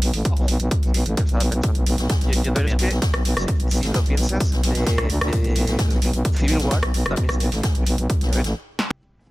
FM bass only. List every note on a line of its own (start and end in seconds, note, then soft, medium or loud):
0.02 0.12 B1 loud
0.14 0.23 A1 medium
0.37 0.46 B1 medium
0.48 0.58 B1 medium
0.60 0.69 B1 loud
0.83 0.92 B1 medium
0.94 1.04 B1 medium
1.06 1.15 A1 medium
1.29 1.38 B1 medium
1.40 1.50 B1 loud
1.52 1.62 B1 medium
1.75 1.85 B1 medium
1.87 1.96 B1 loud
1.98 2.08 B1 medium
2.21 2.31 B1 medium
2.33 2.42 B1 loud
2.44 2.54 B1 medium
2.67 2.77 B1 medium
2.79 2.88 B1 loud
2.90 3.00 B1 medium
3.14 3.23 B1 medium
3.25 3.35 B1 loud
3.37 3.46 F#1 medium
3.60 3.69 B1 medium
3.71 3.81 B1 loud
3.83 3.92 A1 medium
4.06 4.15 B1 medium
4.17 4.27 B1 loud
4.29 4.38 B1 medium
4.52 4.61 B1 medium
4.63 4.73 B1 loud
4.75 4.85 B1 medium
4.98 5.08 D2 medium
5.10 5.19 D2 loud
5.21 5.31 D2 medium
5.44 5.54 B1 medium
5.56 5.65 B1 loud
5.67 5.77 B1 medium
5.90 6.00 B1 medium
6.02 6.12 B1 loud
6.13 6.23 B1 loud
6.37 6.46 B1 medium
6.48 6.58 B1 loud
6.60 6.69 B1 medium
6.83 6.92 B1 medium
6.94 7.04 B1 loud
7.06 7.15 F#1 medium
7.29 7.38 B1 medium
7.40 7.50 B1 loud
7.52 7.61 A1 medium
7.75 7.85 B1 medium
7.86 7.96 B1 loud
7.98 8.08 B1 loud
8.21 8.31 B1 medium
8.33 8.42 B1 loud
8.44 8.54 A1 medium